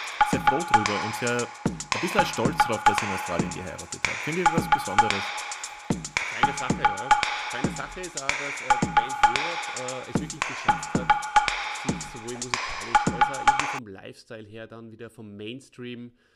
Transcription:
0.07 cabasa medium
0.21 cabasa soft
0.21 low woodblock medium
0.33 kick loud
0.33 closed hi-hat soft
0.33 cabasa soft
0.47 cabasa soft
0.47 low woodblock medium
0.60 cabasa medium
0.74 closed hi-hat medium
0.74 cabasa soft
0.74 low woodblock medium
0.86 finger snap medium
0.86 closed hi-hat soft
0.86 cabasa soft
1.01 cabasa soft
1.13 cabasa medium
1.27 closed hi-hat medium
1.27 cabasa soft
1.39 closed hi-hat soft
1.39 cabasa soft
1.55 cabasa soft
1.66 kick loud
1.66 cabasa medium
1.80 closed hi-hat medium
1.80 cabasa soft
1.92 finger snap medium
1.92 closed hi-hat soft
1.92 cabasa soft
2.08 cabasa soft
2.19 kick medium
2.19 cabasa medium
2.19 low woodblock medium
2.33 closed hi-hat medium
2.33 cabasa soft
2.45 kick loud
2.45 closed hi-hat soft
2.45 cabasa soft
2.60 cabasa soft
2.60 low woodblock medium
2.73 cabasa medium
2.86 closed hi-hat medium
2.86 cabasa soft
2.86 low woodblock medium
2.98 finger snap loud
2.98 closed hi-hat soft
2.98 cabasa soft
3.14 cabasa soft
3.26 cabasa medium
3.39 kick loud
3.39 closed hi-hat medium
3.39 cabasa soft
3.51 closed hi-hat soft
3.51 cabasa soft
3.67 cabasa soft
3.79 cabasa medium
3.92 closed hi-hat medium
3.92 cabasa soft
4.05 finger snap medium
4.05 closed hi-hat soft
4.05 cabasa soft
4.20 cabasa soft
4.32 cabasa medium
4.46 closed hi-hat medium
4.46 cabasa soft
4.46 low woodblock medium
4.58 kick loud
4.58 closed hi-hat soft
4.58 cabasa soft
4.72 cabasa soft
4.72 low woodblock medium
4.85 cabasa medium
4.98 closed hi-hat medium
4.98 cabasa soft
4.98 low woodblock medium
5.10 finger snap medium
5.10 closed hi-hat soft
5.10 cabasa soft
5.26 cabasa soft
5.38 cabasa medium
5.52 closed hi-hat medium
5.52 cabasa soft
5.64 closed hi-hat soft
5.64 cabasa soft
5.79 cabasa soft
5.90 kick loud
5.90 cabasa medium
6.05 closed hi-hat medium
6.05 cabasa soft
6.17 finger snap medium
6.17 closed hi-hat soft
6.17 cabasa soft
6.32 cabasa soft
6.43 kick medium
6.43 cabasa medium
6.43 low woodblock medium
6.57 closed hi-hat medium
6.57 cabasa soft
6.70 kick loud
6.70 closed hi-hat soft
6.70 cabasa soft
6.85 cabasa soft
6.85 low woodblock medium
6.98 cabasa medium
7.11 closed hi-hat medium
7.11 cabasa soft
7.11 low woodblock medium
7.23 finger snap medium
7.23 closed hi-hat soft
7.23 cabasa soft
7.39 cabasa soft
7.51 cabasa medium
7.64 kick loud
7.64 closed hi-hat soft
7.64 cabasa soft
7.76 closed hi-hat soft
7.76 cabasa soft
7.91 cabasa soft
8.04 cabasa medium
8.17 closed hi-hat medium
8.17 cabasa soft
8.29 finger snap medium
8.29 closed hi-hat soft
8.29 cabasa soft
8.45 cabasa soft
8.57 cabasa medium
8.70 closed hi-hat soft
8.70 cabasa soft
8.70 low woodblock medium
8.82 kick loud
8.82 closed hi-hat soft
8.82 cabasa soft
8.97 cabasa soft
8.97 low woodblock medium
9.10 cabasa medium
9.23 closed hi-hat medium
9.23 cabasa soft
9.23 low woodblock medium
9.36 finger snap medium
9.36 closed hi-hat soft
9.36 cabasa soft
9.51 cabasa soft
9.63 cabasa medium
9.77 closed hi-hat soft
9.77 cabasa soft
9.88 closed hi-hat soft
9.88 cabasa soft
10.04 cabasa soft
10.15 kick loud
10.15 cabasa medium
10.30 closed hi-hat medium
10.30 cabasa soft
10.42 finger snap medium
10.42 closed hi-hat soft
10.42 cabasa soft
10.57 cabasa soft
10.68 kick medium
10.68 cabasa medium
10.68 low woodblock medium
10.83 closed hi-hat medium
10.83 cabasa soft
10.95 kick loud
10.95 closed hi-hat soft
10.95 cabasa soft
11.10 cabasa soft
11.10 low woodblock medium
11.23 cabasa medium
11.36 closed hi-hat medium
11.36 cabasa soft
11.36 low woodblock medium
11.48 finger snap medium
11.48 closed hi-hat soft
11.48 cabasa soft
11.63 cabasa soft
11.75 cabasa medium
11.89 kick loud
11.89 closed hi-hat medium
11.89 cabasa soft
12.01 closed hi-hat soft
12.01 cabasa soft
12.16 cabasa soft
12.28 cabasa medium
12.42 closed hi-hat medium
12.42 cabasa soft
12.54 finger snap medium
12.54 closed hi-hat soft
12.54 cabasa soft
12.69 cabasa soft
12.81 cabasa medium
12.95 closed hi-hat medium
12.95 cabasa soft
12.95 low woodblock medium
13.07 kick loud
13.07 closed hi-hat soft
13.07 cabasa soft
13.21 cabasa soft
13.21 low woodblock medium
13.34 cabasa medium
13.48 closed hi-hat medium
13.48 cabasa soft
13.48 low woodblock medium
13.60 finger snap medium
13.60 closed hi-hat soft
13.60 cabasa soft
13.75 cabasa soft

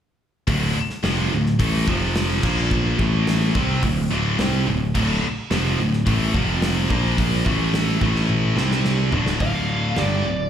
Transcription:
0.47 0.73 D1 medium
0.47 0.74 D2 loud
0.47 0.75 A2 medium
0.47 0.75 D3 loud
0.47 kick loud
0.47 open hi-hat medium
0.75 muted distorted electric guitar stroke medium
0.75 muted picked electric bass stroke soft
0.90 snare soft
1.03 1.29 F1 medium
1.03 1.30 F2 medium
1.03 1.30 C3 medium
1.03 1.31 F3 loud
1.03 snare loud
1.03 open hi-hat medium
1.31 1.58 D1 medium
1.31 1.54 D2 medium
1.31 1.54 A2 medium
1.46 snare soft
1.59 1.85 A1 medium
1.59 1.86 A2 loud
1.59 1.87 E3 medium
1.59 1.86 A3 loud
1.59 kick loud
1.59 open hi-hat medium
1.88 2.39 F1 medium
1.88 2.42 F2 loud
1.88 2.43 C3 loud
1.88 2.42 F3 loud
1.88 kick loud
2.15 snare loud
2.15 open hi-hat medium
2.43 2.95 A#1 loud
2.43 2.99 A#2 medium
2.43 3.00 F3 loud
2.43 3.00 A#3 loud
2.43 kick loud
2.43 crash loud
2.71 kick loud
2.99 3.51 A1 medium
2.99 3.54 A2 medium
2.99 3.54 E3 medium
2.99 3.54 A3 loud
2.99 kick loud
3.27 snare loud
3.27 open hi-hat medium
3.54 3.81 C2 medium
3.54 3.82 C3 medium
3.54 3.82 G3 loud
3.54 3.82 C4 loud
3.54 kick loud
3.83 4.09 D1 medium
3.83 4.05 D2 medium
3.83 4.06 A2 medium
3.83 kick loud
3.83 open hi-hat medium
4.11 4.37 D1 loud
4.11 4.38 D2 loud
4.11 4.38 A2 medium
4.11 4.38 D3 loud
4.38 4.65 C2 loud
4.38 4.66 C3 medium
4.38 4.66 G3 medium
4.38 4.66 C4 loud
4.38 snare loud
4.38 open hi-hat medium
4.67 4.93 D1 medium
4.67 4.89 D2 medium
4.67 4.89 A2 medium
4.95 5.21 D1 medium
4.95 5.21 D2 loud
4.95 5.22 A2 loud
4.95 5.22 D3 loud
4.95 kick loud
4.95 crash medium
5.23 muted distorted electric guitar stroke medium
5.23 muted picked electric bass stroke soft
5.51 5.77 F1 loud
5.51 5.78 F2 medium
5.51 5.78 C3 loud
5.51 5.78 F3 loud
5.51 snare loud
5.51 open hi-hat medium
5.78 6.05 D1 medium
5.78 6.01 D2 medium
5.78 6.01 A2 medium
5.93 snare soft
6.06 6.32 A1 medium
6.06 6.33 A2 medium
6.06 6.33 E3 medium
6.06 6.34 A3 loud
6.06 kick loud
6.06 open hi-hat medium
6.34 6.86 F1 loud
6.34 6.89 F2 loud
6.34 6.89 C3 loud
6.34 6.88 F3 loud
6.34 kick loud
6.62 snare loud
6.62 open hi-hat medium
6.90 7.42 A#1 loud
6.90 7.45 A#2 medium
6.90 7.45 F3 medium
6.90 7.45 A#3 loud
6.90 kick loud
7.18 kick loud
7.18 open hi-hat medium
7.45 7.98 A1 medium
7.45 8.00 A2 medium
7.45 8.01 E3 medium
7.45 8.01 A3 loud
7.45 kick loud
7.74 snare loud
7.74 open hi-hat medium
8.01 8.53 A1 medium
8.01 8.56 A2 medium
8.01 8.56 E3 medium
8.01 8.57 A3 loud
8.01 kick loud
8.16 snare soft
8.29 high tom medium
8.56 9.09 C2 loud
8.56 9.12 C3 medium
8.56 9.12 G3 loud
8.56 9.12 C4 loud
8.56 snare medium
8.71 snare medium
8.85 snare medium
9.12 9.38 D1 medium
9.12 9.39 D2 medium
9.12 9.39 A2 medium
9.12 9.40 D3 loud
9.12 floor tom loud
9.26 snare medium
9.40 9.93 D1 medium
9.40 9.96 D2 medium
9.40 9.96 A2 medium
9.40 9.96 D3 medium
9.40 9.99 F5 loud
9.40 kick loud
9.40 open hi-hat soft
9.96 10.22 G1 medium
9.96 10.24 G2 medium
9.96 10.24 D3 medium
9.96 10.24 G3 loud
9.96 10.50 D5 medium
9.96 snare loud
9.96 open hi-hat soft
10.25 10.50 D1 medium
10.25 10.47 D2 medium
10.25 10.48 A2 medium

